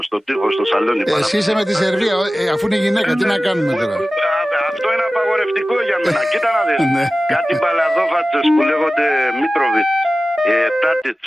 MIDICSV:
0, 0, Header, 1, 2, 480
1, 0, Start_track
1, 0, Key_signature, -3, "minor"
1, 0, Tempo, 688863
1, 215, Time_signature, 4, 2, 24, 8
1, 3095, Tempo, 664452
1, 6455, Tempo, 645161
1, 7888, End_track
2, 0, Start_track
2, 0, Title_t, "Clarinet"
2, 0, Program_c, 0, 71
2, 210, Note_on_c, 0, 67, 71
2, 449, Note_on_c, 0, 70, 68
2, 459, Note_off_c, 0, 67, 0
2, 685, Note_on_c, 0, 72, 60
2, 696, Note_off_c, 0, 70, 0
2, 923, Note_on_c, 0, 74, 77
2, 933, Note_off_c, 0, 72, 0
2, 1153, Note_off_c, 0, 74, 0
2, 1157, Note_on_c, 0, 72, 73
2, 1393, Note_off_c, 0, 72, 0
2, 1399, Note_on_c, 0, 68, 71
2, 1634, Note_on_c, 0, 70, 70
2, 1644, Note_off_c, 0, 68, 0
2, 1881, Note_off_c, 0, 70, 0
2, 1890, Note_on_c, 0, 72, 64
2, 2131, Note_off_c, 0, 72, 0
2, 2135, Note_on_c, 0, 59, 75
2, 2254, Note_off_c, 0, 59, 0
2, 2258, Note_on_c, 0, 71, 67
2, 2515, Note_on_c, 0, 72, 66
2, 2526, Note_off_c, 0, 71, 0
2, 2625, Note_on_c, 0, 74, 71
2, 2636, Note_off_c, 0, 72, 0
2, 2858, Note_off_c, 0, 74, 0
2, 2862, Note_on_c, 0, 75, 79
2, 3100, Note_on_c, 0, 74, 75
2, 3111, Note_off_c, 0, 75, 0
2, 3338, Note_off_c, 0, 74, 0
2, 3342, Note_on_c, 0, 72, 70
2, 3576, Note_off_c, 0, 72, 0
2, 3582, Note_on_c, 0, 71, 75
2, 3815, Note_on_c, 0, 67, 68
2, 3826, Note_off_c, 0, 71, 0
2, 4053, Note_on_c, 0, 72, 82
2, 4063, Note_off_c, 0, 67, 0
2, 4295, Note_off_c, 0, 72, 0
2, 4300, Note_on_c, 0, 75, 77
2, 4537, Note_off_c, 0, 75, 0
2, 4541, Note_on_c, 0, 77, 75
2, 4780, Note_on_c, 0, 79, 77
2, 4791, Note_off_c, 0, 77, 0
2, 5016, Note_off_c, 0, 79, 0
2, 5021, Note_on_c, 0, 77, 86
2, 5261, Note_on_c, 0, 74, 78
2, 5272, Note_off_c, 0, 77, 0
2, 5505, Note_on_c, 0, 76, 81
2, 5516, Note_off_c, 0, 74, 0
2, 5738, Note_off_c, 0, 76, 0
2, 5742, Note_on_c, 0, 77, 73
2, 5974, Note_off_c, 0, 77, 0
2, 5978, Note_on_c, 0, 63, 102
2, 6098, Note_on_c, 0, 75, 87
2, 6109, Note_off_c, 0, 63, 0
2, 6341, Note_on_c, 0, 77, 77
2, 6351, Note_off_c, 0, 75, 0
2, 6459, Note_on_c, 0, 79, 72
2, 6470, Note_off_c, 0, 77, 0
2, 6685, Note_off_c, 0, 79, 0
2, 6690, Note_on_c, 0, 80, 85
2, 6930, Note_on_c, 0, 79, 97
2, 6941, Note_off_c, 0, 80, 0
2, 7157, Note_off_c, 0, 79, 0
2, 7162, Note_on_c, 0, 77, 90
2, 7399, Note_off_c, 0, 77, 0
2, 7409, Note_on_c, 0, 75, 94
2, 7639, Note_off_c, 0, 75, 0
2, 7643, Note_on_c, 0, 72, 84
2, 7883, Note_off_c, 0, 72, 0
2, 7888, End_track
0, 0, End_of_file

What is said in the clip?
στο τείχος, στο σαλόνι. Ε, εσύ είσαι με τη Σερβία, ε, αφού είναι γυναίκα, τι να κάνουμε τώρα; Αυτό είναι απαγορευτικό για μένα. Κοίτα να δεις. Ναι. Κάτι μπαλαδόφατσες που λέγονται Μίτροβιτς, ε, Τάτιτς,